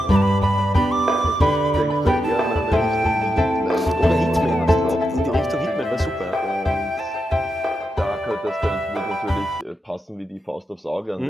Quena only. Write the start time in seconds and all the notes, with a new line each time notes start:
0.10 B5
0.16 A5
0.22 B5
0.42 B5
0.75 B5
0.92 D6
1.41 B5
1.73 B5
2.07 G5
2.23 A5
2.73 G5 G#5
3.88 A5
5.36 D5
5.85 E5
6.33 G5
6.66 G5
6.99 A5
7.32 G5
7.99 D5
8.47 E5
8.96 G5
9.28 B5